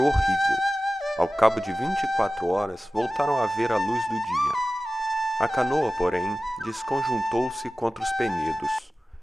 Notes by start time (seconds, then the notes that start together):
Already playing: G5
1.01 D5
1.32 E5
1.65 G5
2.95 A5
3.02 G5
3.10 A5
4.24 D6
4.55 B5
4.80 B5
4.85 A5
5.49 G5
5.82 A5
6.12 A5
6.43 B5
6.60 E6 G6
6.67 D6
6.72 B5
6.77 A5
8.00 G5
8.29 A5
8.62 A5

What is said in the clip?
horrível. Ao cabo de vinte e quatro horas, voltaram a ver a luz do dia. A canoa, porém, desconjuntou-se contra os penedos.